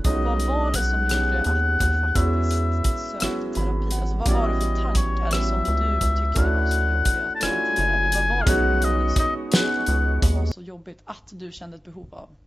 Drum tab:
HH |xxxxxx|xxxxxx|xxxxxx|xxxxxx|
SD |---r--|---r--|---r--|---r--|
BD |o-o--o|o-o---|o-o--o|o-o---|

HH |xxxxxx|
SD |---o--|
BD |o-o--o|